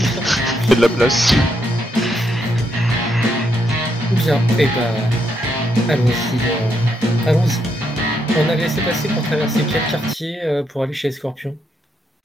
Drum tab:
CC |x-x-x-x-x-x-x-x-|x-x-x-x-x-x-x-x-|x-x-x-x-x-x-x-x-|x-x-x-x-x-x-x-x-|
SD |----o-------o--o|----o-------o--o|----o-------o---|----o-------o--o|
BD |o-o---o-o-------|o-o----o-----o--|o-o---o-o-------|o-o----o-----o--|